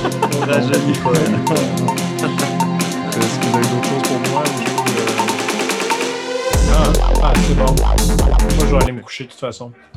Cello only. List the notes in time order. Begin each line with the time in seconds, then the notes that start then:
0.02 C3
0.12 C3
0.23 G#3
0.32 C3
0.43 C3
0.53 G#3
0.64 C3
0.74 A#3
0.85 C3
1.05 C3
1.15 C3
1.26 G#3
1.36 C3
1.47 C3
1.56 C4
1.67 F3
1.77 F3
1.88 C4
1.98 F3
2.09 F3
2.18 C4
2.29 F3
2.39 C#4
2.50 F3
2.71 F3
2.81 F3
2.92 C4
3.01 F3
3.12 F3
3.22 A#3
3.33 C3
3.42 C3
3.53 A#3
3.63 C3
3.74 C3
3.84 A#3
3.95 C3
4.05 C4
4.16 C3
4.36 C3
4.46 C3
4.57 A#3
4.67 C3
4.78 C3
4.87 G#3
4.98 C3
5.08 C3
5.19 G#3
5.29 C3
5.40 C3
5.50 G#3
5.60 C3
5.70 G3
5.81 C3
6.02 C3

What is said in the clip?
On rajeunit pas. Est-ce que vous avez d'autres choses pour moi ou je peux. Euh... Non, c'est bon. Moi, je vais aller me coucher de toute façon.